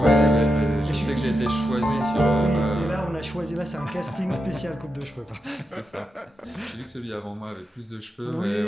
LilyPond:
\new Staff \with { instrumentName = "Grand piano" } { \time 6/8 \key f \major \tempo 4. = 56 << { r2 d'''8 <a'' c'''>16 <f'' a''>16~ | <f'' a''>16 r2 <b'' d'''>16 <g'' b''>16 <e'' g''>16~ | <e'' g''>16 r2 r8. | r2. | } \\ { <d, d d' a' c'' f''>2. | <d, d d' g' a' b' f''>2. | <c, c c' g' bes' e''>2. | <f,, f, c' f' a' e''>2. | } >> }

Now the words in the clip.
Ouais, je, sais que j'ai été choisi sur. Euh, oui, et là, on a choisi, là, c'est un casting spécial coupe de cheveux. c'est ça. J'ai vu que celui avant moi avait plus de cheveux. Oui,